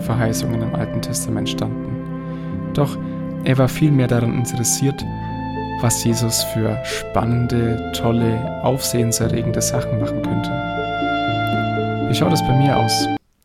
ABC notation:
X:1
M:4/4
L:1/16
Q:1/4=58
K:C
V:1 name="Violin"
d4 c8 g4 | [K:Am] a4 e4 f6 e2 | d4 f8 g4 |]
V:2 name="Grand piano"
C,,4 [CEG]4 G,,4 [CEG]4 | [K:Am] A,,, C A c a e c A E,, C A c a e c A | A,,, A, A D a d A D A,, A, A D a d A D |]
V:3 name="Viola"
C4 C12 | [K:Am] z4 C4 z4 C4 | z4 D4 z4 D4 |]
V:4 name="Cello" clef=bass
E,4 E,12 | [K:Am] z4 E,4 z4 E,4 | z4 F,4 z4 F,4 |]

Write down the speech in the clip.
Verheißungen im Alten Testament standen. Doch er war vielmehr daran interessiert, was Jesus für spannende, tolle, aufsehenserregende Sachen machen könnte. Wie schaut es bei mir aus?